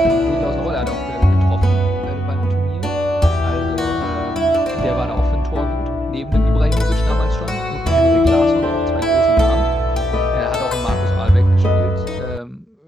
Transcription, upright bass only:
X:1
M:4/4
L:1/8
Q:1/4=78
K:Bm
V:1 name="Upright bass" clef=bass
B,,,3 F,, F,,4 | [K:Em] E,,4 B,,, B,,,3 | A,,,4 E,, E,,3 | B,,,4 F,, F,,3 |]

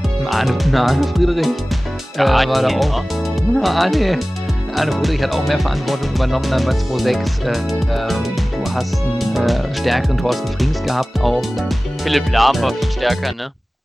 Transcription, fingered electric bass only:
X:1
M:4/4
L:1/16
Q:"Swing 16ths" 1/4=108
K:F#m
V:1 name="Fingered electric bass" clef=bass
F,, z F,, F,, F,,, D, E,,2 C,, z2 F,,,3 z2 | F,, z A,, F,, F,,, F,, E,,3 z E,, z3 F,,2- | F,, z A,, F,, F,,, F,, E,,2 C,, z2 F,,,2 C,,2 E,, | F,, z A,, F,, F,,, C, E,,3 z E,, z3 F,,2- |
F,, z A,, F,, F,,, C, E,,2 C,, z2 F,,,3 z2 | F,, z A,, F,, F,,, D, E,,3 z E,, z3 F,,2 |]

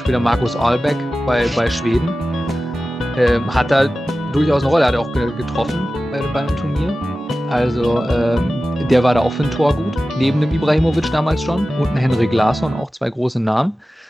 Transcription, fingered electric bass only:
X:1
M:6/8
L:1/16
Q:3/8=75
K:Dlyd
V:1 name="Fingered electric bass" clef=bass
F,,2 B,,, z E,, z C,2 C,,2 B,,, z | E,, z E,, z E,,2 E,, z E,, z B,,, z | G,,2 D,, z G,, z E,2 E,,2 E,, z | D,, z D,, z D,,2 D,, z D,, z A,,, z |
F,,2 C,, z F,, z D,2 D,,2 D,, z | E,, z E,, z E,,2 E,, z E,, z B,,, z | G,,2 D,, z G,, z E,2 E,,2 B,,, z | D,,3 D,3 F,,3 D,,2 z |]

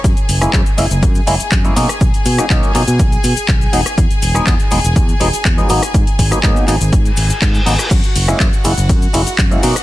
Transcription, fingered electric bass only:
X:1
M:4/4
L:1/16
Q:1/4=122
K:F#mix
V:1 name="Fingered electric bass" clef=bass
F,, z F,,, z F,, z F,,, F,,, F,, z F,,, z F,, z B,, z | B,,, z B,, z B,,, z B,, B,, B,,, z B,, z B,,, z E,,, z | E,, z E,,, z E,, z E,,, E,,, E,, z E,,, z E,, z G,,, z | G,, z G,,, z G,, z G,,, G,,, G,, z G,,, z G,, z G,,, z |
F,, z F,,, z F,, z F,,, F,,, F,, z F,,, z F,, z B,, z |]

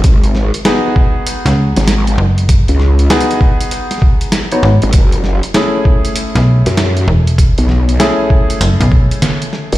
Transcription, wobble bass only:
X:1
M:4/4
L:1/16
Q:"Swing 16ths" 1/4=98
K:G#phr
V:1 name="Wobble bass" clef=bass
G,,,3 z8 G,,,3 z2 | z C,,3 z8 z3 G,,, | F,,,3 z8 F,,3 z2 | z B,,,3 z8 z3 F,,, |]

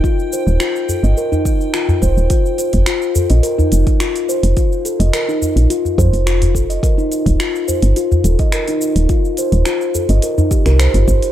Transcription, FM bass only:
X:1
M:4/4
L:1/16
Q:1/4=106
K:Fmix
V:1 name="FM bass" clef=bass
z3 E,,, z3 G,,, z6 E,,, E,,, | z3 F,,, z3 B,,, z2 F,,, z4 F,,, | z3 F,,, z3 B,,, z2 F,, F,,,4- F,,, | z3 E,,, z3 G,,, z2 E,,, z4 E,,, |
z3 E,,, z3 G,,, z3 C,,2 G,,, G,,, z |]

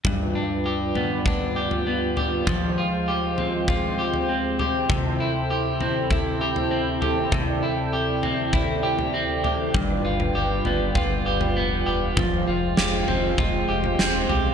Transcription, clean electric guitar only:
X:1
M:4/4
L:1/8
Q:1/4=99
K:C
V:1 name="Clean electric guitar"
G,, D G B, D G B, G | F, F G C F G C G | C, E G C E G C G | C, E G C E G C G |
G,, F G B, F G B, G | F, F G C F G C G |]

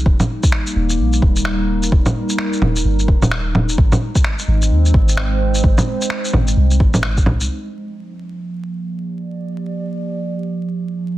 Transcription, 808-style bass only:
X:1
M:4/4
L:1/8
Q:"Swing 16ths" 1/4=129
K:Gphr
V:1 name="808-style bass" clef=bass
E,,, z2 E,,, B,,, E,,,3 | E,,, z2 E,,, G,,, z3 | A,,, z2 A,,, E,, A,,,3 | A,,, z2 A,,, C,, A,,,2 C,, |
z8 | z8 |]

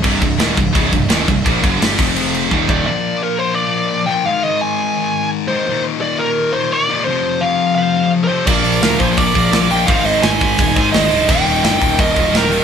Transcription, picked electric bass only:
X:1
M:4/4
L:1/8
Q:1/4=171
K:Bbmix
V:1 name="Picked electric bass" clef=bass
C,,, C,,, E,,, C,,, _D,,, C,,, E,,, C,,, | B,,, ^F,,, G,,, =F,,,3 E,,,2 | z8 | z8 |
z8 | z8 | B,,, B,,, D,, B,,, B,,, B,,, B,,,2 | A,,, A,,, A,,,2 E,,, A,, A,,, D,,, |
E,,, E,,, G,,, E,,, E,,, E,,, E,,,2 |]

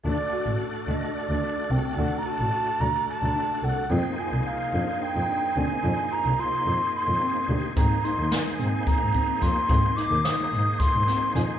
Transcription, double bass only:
X:1
M:7/8
L:1/16
Q:1/4=109
K:Dphr
V:1 name="Double bass" clef=bass
D,,2 z A,,,2 z D,,2 z D,,2 z C,,2 | D,,2 z A,,,2 z D,,2 z D,,2 z C,,2 | F,,2 z C,,2 z F,,2 z F,,2 z D,,2 | F,,2 z C,,2 z F,,2 z F,,2 z D,,2 |
_A,,2 z E,,2 z A,,2 z A,,2 z F,,2 | _A,,2 z E,,2 z A,,2 z A,,2 z F,,2 |]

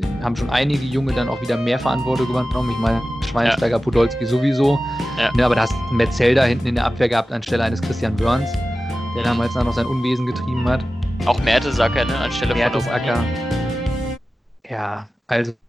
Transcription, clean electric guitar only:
X:1
M:4/4
L:1/16
Q:1/4=85
K:Cmix
V:1 name="Clean electric guitar"
[E,B,CG] z [E,B,CG] z3 [E,B,CG] z4 z [E,B,CG] z2 [B,CG] | z2 [E,B,CG] z3 [E,B,CG] z4 z [E,B,CG] z2 [B,CG] | [_E,A,CF] z [E,A,CF] z3 [E,A,CF] z4 z [E,A,CF] z2 [A,CF] | z2 [_E,A,CF] z3 [E,A,CF] z4 z [E,A,CF] z2 [A,CF] |
[E,B,CG] z4 z [E,B,CG] z2 [B,CG] [E,B,CG] z [E,B,CG] z3 |]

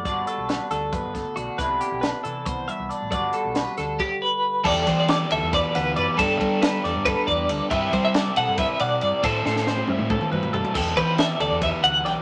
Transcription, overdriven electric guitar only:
X:1
M:7/8
L:1/8
Q:1/4=138
K:G
V:1 name="Overdriven electric guitar"
z6 z | z6 z | z6 z | [E,B,EG]6- [E,B,EG] |
[G,B,DG]6- [G,B,DG] | [G,CEG]6- [G,CEG] | [A,CEA]6- [A,CEA] | [E,B,EG]6- [E,B,EG] |]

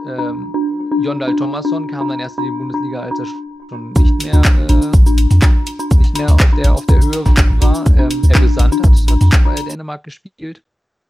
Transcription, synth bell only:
X:1
M:4/4
L:1/16
Q:1/4=123
K:Dm
V:1 name="Synth bell"
z D z2 D z2 D z2 D z2 D z2 | D z2 D z2 D z2 D z6 | D z2 D z2 D z2 D z2 D z2 D | z2 D z2 D z2 D z2 D z2 D z |
z D z2 D z2 D z2 D z2 D z2 |]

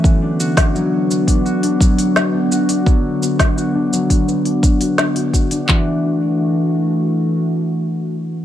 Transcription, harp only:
X:1
M:4/4
L:1/16
Q:1/4=85
K:F#m
V:1 name="Harp"
B, D F D F,2 B, D F D F,2 B, D F D | F,2 B, D F D F,2 B, D F F D F F D | E,2 z12 z2 |]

